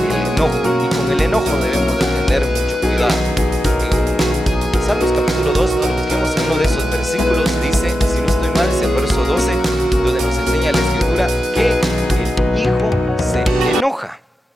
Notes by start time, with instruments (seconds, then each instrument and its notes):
Already playing: grand piano G#3 B3 E4 F#4 B4 C#5
0.09 analog synth bass B1, grand piano G#3 B3 E4 C#5, lead electric guitar G#4, closed hi-hat
0.25 closed hi-hat
0.36 analog synth bass B1, grand piano F#3 A#3 C#4 A#4, kick, closed hi-hat
0.52 closed hi-hat
0.64 analog synth bass B1, grand piano F#3 A#3 C#4 A#4, lead electric guitar F#4, closed hi-hat
0.80 closed hi-hat
0.91 analog synth bass B1, grand piano F#3 A#3 C#4 A#4, snare
1.07 closed hi-hat
1.18 analog synth bass B1, grand piano F#3 A#3 C#4 A#4, kick, closed hi-hat
1.34 closed hi-hat
1.46 analog synth bass B1, grand piano F#3 A#3 C#4 E4, lead electric guitar A#4, closed hi-hat
1.61 closed hi-hat
1.73 analog synth bass B1, grand piano F#3 A#3 C#4 C#5, closed hi-hat
1.88 closed hi-hat
2.00 analog synth bass B1, grand piano F#3 A#3 C#4 F#4, snare
2.16 closed hi-hat
2.27 analog synth bass B1, grand piano F#3 B3 D#4 G#4, lead electric guitar B4, kick, closed hi-hat
2.43 closed hi-hat
2.55 closed hi-hat
2.70 closed hi-hat
2.82 analog synth bass B1, grand piano F#3 B3 D#4 G#4, closed hi-hat
2.98 closed hi-hat
3.10 analog synth bass B1, grand piano F#3 B3 D#4 G#4, snare
3.25 closed hi-hat
3.36 analog synth bass B1, grand piano F#3 B3 D#4 G#4, kick, closed hi-hat
3.52 closed hi-hat
3.64 analog synth bass B1, grand piano F#3 B3 D#4 A#4, kick, closed hi-hat
3.79 closed hi-hat
3.91 analog synth bass B1, grand piano F#3 B3 D#4 G#4, kick, closed hi-hat
4.07 closed hi-hat
4.19 analog synth bass B1, grand piano F#3 B3 D#4 G#4, lead electric guitar F#4, snare
4.34 closed hi-hat
4.46 analog synth bass B1, grand piano F#3 B3 D#4, lead electric guitar G#4, kick, closed hi-hat
4.61 closed hi-hat
4.73 analog synth bass B1, grand piano F#3 B3 D#4 A#4, kick, closed hi-hat
4.88 closed hi-hat
5.01 analog synth bass B1, grand piano F#3 B3 D#4 A#4, lead electric guitar F#4, closed hi-hat
5.16 closed hi-hat
5.28 analog synth bass B1, grand piano F#3 B3 D#4 A#4, snare
5.43 closed hi-hat
5.55 analog synth bass B1, grand piano F#3 B3 D#4 A#4, kick, closed hi-hat
5.70 closed hi-hat
5.82 analog synth bass B1, grand piano F#3 B3 D#4 F#4, lead electric guitar A#4, closed hi-hat
5.98 closed hi-hat
6.10 analog synth bass B1, grand piano F#3 B3 D#4 A#4, closed hi-hat
6.25 closed hi-hat
6.37 analog synth bass B1, grand piano F#3 B3 D#4 A#4, snare
6.52 closed hi-hat
6.64 analog synth bass B1, grand piano G3 B3 E4 B4, lead electric guitar B4, kick, closed hi-hat
6.70 grand piano G#3
6.79 closed hi-hat
6.92 closed hi-hat
7.07 closed hi-hat
7.18 analog synth bass B1, grand piano G#3 B3 E4 B4, closed hi-hat
7.34 closed hi-hat
7.45 analog synth bass B1, grand piano G#3 B3 E4 B4, snare
7.61 closed hi-hat
7.73 analog synth bass B1, grand piano G#3 B3 E4 B4, kick, closed hi-hat
7.89 closed hi-hat
8.00 analog synth bass B1, grand piano G#3 B3 E4 B4, kick, closed hi-hat
8.16 closed hi-hat
8.27 analog synth bass B1, grand piano G#3 B3 E4 B4, kick, closed hi-hat
8.43 closed hi-hat
8.55 analog synth bass B1, grand piano G#3 B3 E4 C#5, lead electric guitar F#4, snare
8.71 closed hi-hat
8.82 analog synth bass B1, grand piano G#3 B3 E4 G#4, lead electric guitar G#4, closed hi-hat
8.98 closed hi-hat
9.10 analog synth bass B1, grand piano F#3 A#3 C#4 A#4, kick, closed hi-hat
9.25 closed hi-hat
9.37 analog synth bass B1, grand piano F#3 A#3 C#4 A#4, lead electric guitar F#4, closed hi-hat
9.52 closed hi-hat
9.64 analog synth bass B1, grand piano F#3 A#3 C#4 A#4, snare
9.80 closed hi-hat
9.92 analog synth bass B1, grand piano F#3 A#3 C#4 A#4, kick, closed hi-hat
10.07 closed hi-hat
10.19 analog synth bass B1, grand piano F#3 A#3 C#4 A#4, lead electric guitar A#4, closed hi-hat
10.34 closed hi-hat
10.46 analog synth bass B1, grand piano F#3 A#3 C#4 A#4, closed hi-hat
10.62 closed hi-hat
10.74 analog synth bass B1, grand piano F#3 A#3 C#4 A#4, snare
10.89 closed hi-hat
11.01 analog synth bass B1, grand piano F#3 B3 D#4 G#4, lead electric guitar B4, kick, closed hi-hat
11.16 closed hi-hat
11.28 closed hi-hat
11.43 closed hi-hat
11.55 analog synth bass B1, grand piano F#3 B3 D#4 G#4, closed hi-hat
11.71 closed hi-hat
11.82 analog synth bass B1, grand piano F#3 B3 D#4 G#4, snare
11.98 closed hi-hat
12.10 analog synth bass B1, grand piano F#3 B3 D#4 G#4, kick, closed hi-hat
12.25 closed hi-hat
12.37 analog synth bass B1, grand piano F#3 B3 D#4 B4, kick, high tom
12.64 analog synth bass B1, grand piano F#3 B3 D#4 F#4, mid tom
12.80 mid tom
12.92 analog synth bass B1, mid tom
13.07 grand piano C#5 F#5
13.19 analog synth bass B1, grand piano A#4 D#5, floor tom
13.34 grand piano F#4 B4, floor tom
13.46 analog synth bass B1, grand piano F#3 B3 D4 G4, lead electric guitar F#4, string machine B4 F#5 G5 D6, muted clean electric guitar stroke, kick, crash
13.61 clean electric guitar F#3 B3 D4 F#4, closed hi-hat
13.73 grand piano F#3 B3 D4 G4, clean electric guitar F#3 B3 D4 F#4, lead electric guitar A4, closed hi-hat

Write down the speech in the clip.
el enojo. Y con el enojo debemos de tener mucho cuidado. En Salmos capítulo 2, no lo busquemos, en uno de esos versículos dice, si no estoy mal, es el verso 12, donde nos enseña la escritura que el Hijo se enoja,